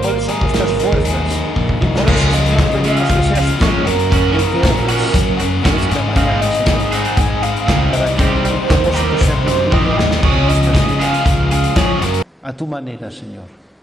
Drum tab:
CC |----------------|x---------------|----------------|----------------|
HH |x-x-x-x-x-x-----|--xxxxxxx-xxx-xx|x-x-xxx-x-x-xxx-|x-xxxxxxx-xxx-xx|
SD |----o----------o|----o-------o---|----o-------o-o-|----o-------o---|
T1 |----------------|----------------|----------------|----------------|
T2 |----------------|----------------|----------------|----------------|
BD |---o---o----ooo-|o---o---o---o---|o---o---o---o---|o---o---o---o---|

CC |----------------|x---------------|
HH |x-x-xxx-x-x-----|--xxxxxxx-xxx-xx|
SD |----o---------oo|----o-------o---|
T1 |------------o---|----------------|
T2 |-------------o--|----------------|
BD |o---o---o---o---|o---o---o---o---|